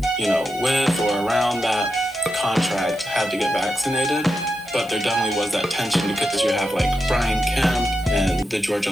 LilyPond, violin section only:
\new Staff \with { instrumentName = "Violin section" } { \time 4/4 \key fis \minor \tempo 4 = 142 fis''8 e''8 fis''4 fis''4 e''8 fis''8 | gis''8 fis''8 e''4 fis''8 d''8 e''4 | gis''8 fis''8 gis''4 gis''4 eis''8 fis''8 | gis''8 fis''8 eis''4 gis''8 eis''8 cis''8 b'8 |
fis''8 e''8 fis''4 fis''4 e''8 fis''8 | }